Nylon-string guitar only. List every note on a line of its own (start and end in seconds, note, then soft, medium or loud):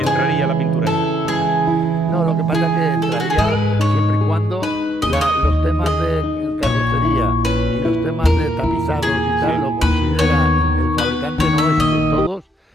0.01 3.34 C#3 medium
0.42 0.83 G#3 soft
0.84 1.24 E4 soft
1.25 1.66 G#3 soft
1.67 2.08 E4 medium
2.09 2.51 G#3 soft
2.53 2.94 E4 soft
2.96 3.37 G#3 soft
3.38 6.60 G#3 medium
3.79 4.20 D#4 soft
4.21 4.61 G#4 soft
4.62 5.02 D#4 soft
5.03 5.42 G#4 soft
5.44 5.83 D#4 soft
5.84 6.23 G#4 soft
6.24 6.63 D#4 soft
6.64 9.78 A#2 medium
7.05 7.43 E4 soft
7.45 7.83 C#4 medium
7.85 8.23 E4 medium
8.25 8.63 A#3 medium
8.64 9.02 E4 soft
9.04 9.42 A#3 medium
9.43 9.81 E4 medium
9.82 10.59 D#3 medium
10.21 10.59 B3 medium
10.60 10.98 D#3 medium
10.99 11.37 B3 medium
11.38 12.27 D#3 medium
11.78 12.17 A#3 soft
12.18 12.27 G4 soft